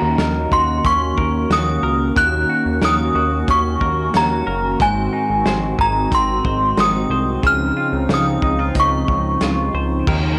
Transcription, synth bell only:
Already playing: A#5
0.53 C6
0.86 C#6
1.53 D#6
2.17 F#6
2.85 D#6
3.51 C#6
4.17 A#5
4.82 G#5
5.81 A#5
6.15 C6
6.80 D#6
7.47 F6
8.14 D#6
8.80 C#6

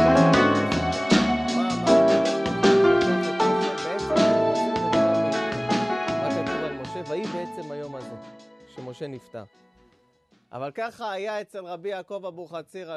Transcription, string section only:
Already playing: G#4 G#5
0.35 F#4 F#5
1.87 G4 G5
4.17 A4 A5
4.93 G#4 G#5
6.85 A4 A5
8.00 B4 B5
10.31 F#4 F#5

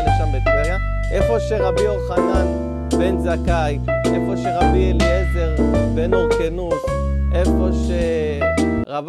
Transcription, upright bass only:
0.07 G1
1.21 B1
2.16 muted upright bass stroke
2.34 D2
3.47 B1
4.60 C2
5.74 G1
6.70 muted upright bass stroke
6.87 C#2
8.01 E2
8.77 G2

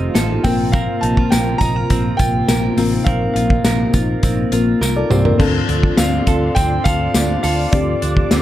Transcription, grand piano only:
0.44 G5
0.72 F5
1.01 A5
1.30 G5
1.58 A#5
2.17 G5
3.04 F5
3.34 F5
5.97 F5
6.55 G5
6.84 F5
7.43 F5
7.72 D5

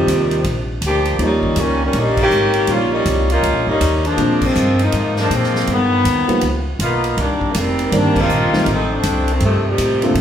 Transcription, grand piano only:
Already playing: D#3 F3 C4 D#4 G4
1.19 F3 G3 A#3 C#4 D#4
2.68 F3 G3 A#3 C#4 D#4
4.16 F3 G#3 A#3 C4 D4
6.28 F3 G3 A#3 B3 D#4
7.92 D#3 G3 A#3 C4 D5
8.53 D#3 G3 A3 C4 D#4
10.02 D3 G#3 A#3 C4 F4

